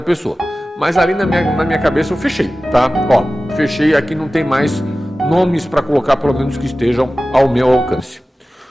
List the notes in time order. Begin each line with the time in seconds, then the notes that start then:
0.40 G#4 G#5
0.95 F#4 F#5
1.23 C#2 G#2 E3 F#3 B3
1.27 F#4
1.32 G#5
1.45 F#5
1.57 E5
1.71 F#5
1.82 E4 E5
2.63 D#4 D#5
2.93 B2 F#3 G#3 C#4 F#4 G#4 F#5
3.49 D#4 D#5
4.35 E4 E5
4.60 G#2 F#3 B3
4.64 D4
5.20 F#4 F#5
6.25 C#2 C#3
6.33 G#3 B3
7.17 G#4 G#5
7.73 F#4 F#5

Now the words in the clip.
pessoa. Mas ali na minha, na minha cabeça eu fechei, tá? Ó, fechei, aqui não tem mais nomes para colocar, pelo menos que estejam ao meu alcance.